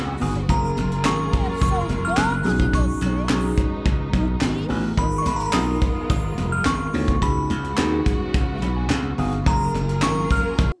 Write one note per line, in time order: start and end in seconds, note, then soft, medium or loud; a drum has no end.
0.00 0.15 C#2 medium
0.00 0.47 C#3 medium
0.00 0.45 G#3 medium
0.00 0.47 B3 medium
0.00 0.47 F#4 loud
0.20 0.43 G1 medium
0.20 0.36 B3 medium
0.20 0.36 D#4 medium
0.20 0.36 F#4 medium
0.20 0.36 G#4 loud
0.20 open hi-hat medium
0.20 high conga medium
0.35 closed hi-hat medium
0.49 0.71 F#1 loud
0.49 2.43 F#3 medium
0.49 0.79 A#3 medium
0.49 0.79 C#4 medium
0.49 2.43 F4 medium
0.49 0.79 F4 medium
0.49 2.43 G#4 medium
0.49 0.79 G#4 medium
0.49 2.43 A#4 loud
0.49 1.02 A#5 medium
0.49 kick medium
0.49 closed hi-hat medium
0.49 muted conga soft
0.77 1.05 F#1 loud
0.77 closed hi-hat medium
0.77 muted conga medium
0.92 closed hi-hat medium
1.04 1.27 G#1 loud
1.04 1.64 A#3 medium
1.04 1.64 C#4 medium
1.04 1.64 F4 medium
1.04 1.65 G#4 loud
1.04 1.61 C#6 medium
1.04 snare loud
1.04 clap loud
1.04 closed hi-hat medium
1.04 high conga medium
1.33 kick loud
1.33 closed hi-hat medium
1.33 low conga medium
1.61 1.83 F#1 medium
1.61 2.05 C#6 medium
1.61 kick loud
1.61 closed hi-hat medium
1.89 2.11 F1 medium
1.89 closed hi-hat medium
1.89 muted conga medium
1.89 low conga medium
2.05 2.11 F6 loud
2.17 2.45 F#1 loud
2.17 2.76 F#6 loud
2.17 snare loud
2.17 clap medium
2.17 closed hi-hat loud
2.17 high conga medium
2.45 2.89 B1 medium
2.45 9.42 G#3 medium
2.45 4.95 B3 medium
2.45 3.12 C#4 medium
2.45 3.13 D#4 medium
2.45 4.95 D#4 medium
2.45 3.13 F#4 medium
2.45 3.13 G#4 medium
2.45 open hi-hat medium
2.45 high conga medium
2.60 kick medium
2.60 closed hi-hat medium
2.73 3.26 C#6 medium
2.73 kick loud
2.73 closed hi-hat medium
2.73 muted conga medium
3.01 3.23 B1 loud
3.01 closed hi-hat medium
3.01 muted conga medium
3.29 3.51 B1 medium
3.29 3.88 C#4 medium
3.29 3.88 D#4 medium
3.29 3.88 F#4 medium
3.29 3.88 G#4 medium
3.29 snare loud
3.29 clap medium
3.29 closed hi-hat medium
3.29 high conga medium
3.57 kick loud
3.57 closed hi-hat medium
3.57 low conga medium
3.85 4.07 C#2 loud
3.85 kick loud
3.85 closed hi-hat medium
3.85 muted conga soft
3.85 low conga medium
4.13 4.35 B1 medium
4.13 kick loud
4.13 closed hi-hat medium
4.13 muted conga medium
4.41 4.63 G#1 medium
4.41 snare loud
4.41 clap medium
4.41 closed hi-hat medium
4.41 high conga medium
4.69 4.91 A1 medium
4.69 4.84 C#4 medium
4.69 4.84 D#4 medium
4.69 4.84 F#4 medium
4.69 4.84 B4 medium
4.69 open hi-hat medium
4.69 high conga medium
4.97 5.19 G#1 loud
4.97 5.27 B3 medium
4.97 7.20 B3 medium
4.97 5.27 D#4 medium
4.97 7.20 F4 medium
4.97 5.27 F4 medium
4.97 7.20 A#4 medium
4.97 5.27 A#4 medium
4.97 5.18 B5 medium
4.97 kick medium
4.97 closed hi-hat medium
4.97 muted conga soft
5.18 5.27 C#6 medium
5.25 5.47 G#1 medium
5.25 5.36 B5 medium
5.25 closed hi-hat medium
5.25 muted conga medium
5.36 5.45 A#5 medium
5.36 closed hi-hat medium
5.46 5.54 B5 medium
5.53 5.75 B1 medium
5.53 6.12 B3 medium
5.53 6.13 D#4 medium
5.53 6.13 F4 medium
5.53 6.13 A#4 medium
5.53 6.06 D#6 medium
5.53 snare loud
5.53 clap loud
5.53 closed hi-hat medium
5.53 high conga medium
5.81 kick medium
5.81 closed hi-hat medium
5.81 low conga medium
6.09 6.32 G#1 medium
6.09 6.49 D#6 loud
6.09 kick loud
6.09 closed hi-hat medium
6.09 muted conga soft
6.38 6.60 F1 medium
6.38 closed hi-hat medium
6.38 muted conga soft
6.38 low conga medium
6.52 6.67 F6 loud
6.65 6.88 G#1 loud
6.65 7.18 C#6 loud
6.65 snare loud
6.65 clap medium
6.65 closed hi-hat loud
6.65 high conga medium
6.94 7.16 D2 loud
6.94 7.09 B3 medium
6.94 7.09 D#4 medium
6.94 7.09 F4 medium
6.94 7.09 C#5 medium
6.94 open hi-hat medium
6.94 high conga medium
7.08 kick medium
7.08 closed hi-hat medium
7.22 7.44 C#2 loud
7.22 9.44 C#3 medium
7.22 7.51 B3 medium
7.22 9.44 B3 medium
7.22 7.51 D#4 medium
7.22 7.52 F#4 medium
7.22 9.44 F#4 loud
7.22 7.52 G#4 medium
7.22 7.74 B5 medium
7.22 kick loud
7.22 closed hi-hat loud
7.22 muted conga medium
7.50 7.72 C#2 loud
7.50 closed hi-hat medium
7.50 muted conga medium
7.64 closed hi-hat medium
7.77 8.00 D#2 loud
7.77 8.37 B3 medium
7.77 8.37 D#4 medium
7.77 8.37 F#4 medium
7.77 8.37 G#4 medium
7.77 snare loud
7.77 clap loud
7.77 closed hi-hat medium
7.77 high conga medium
8.06 kick medium
8.06 closed hi-hat medium
8.06 low conga medium
8.34 8.56 C#2 loud
8.34 kick loud
8.34 closed hi-hat medium
8.34 muted conga soft
8.34 low conga medium
8.62 8.84 B1 loud
8.62 8.75 B5 medium
8.62 closed hi-hat medium
8.62 muted conga medium
8.77 8.89 G#5 medium
8.89 9.12 C#2 medium
8.89 9.16 F#5 medium
8.89 snare loud
8.89 clap medium
8.89 closed hi-hat medium
8.89 high conga medium
9.18 9.40 G1 medium
9.18 9.33 B3 medium
9.18 9.33 D#4 medium
9.18 9.33 F#4 medium
9.18 9.33 G#4 loud
9.18 9.45 F5 medium
9.18 open hi-hat medium
9.18 high conga medium
9.32 closed hi-hat medium
9.46 9.68 F#1 loud
9.46 10.72 F#3 loud
9.46 9.76 A#3 medium
9.46 9.76 C#4 medium
9.46 10.72 F4 medium
9.46 9.76 F4 medium
9.46 10.72 G#4 medium
9.46 9.76 G#4 medium
9.46 10.72 A#4 loud
9.46 10.05 A#5 loud
9.46 kick loud
9.46 closed hi-hat medium
9.46 muted conga medium
9.74 10.03 F#1 loud
9.74 closed hi-hat medium
9.74 muted conga soft
9.89 closed hi-hat medium
10.02 10.24 G#1 medium
10.02 10.61 A#3 medium
10.02 10.61 C#4 medium
10.02 10.61 F4 medium
10.02 10.62 A#4 medium
10.02 10.29 C#6 loud
10.02 snare loud
10.02 clap loud
10.02 closed hi-hat medium
10.02 high conga medium
10.30 10.72 F6 loud
10.30 kick medium
10.30 closed hi-hat medium
10.30 low conga medium
10.58 10.72 F#1 medium
10.58 kick loud
10.58 closed hi-hat loud
10.58 muted conga soft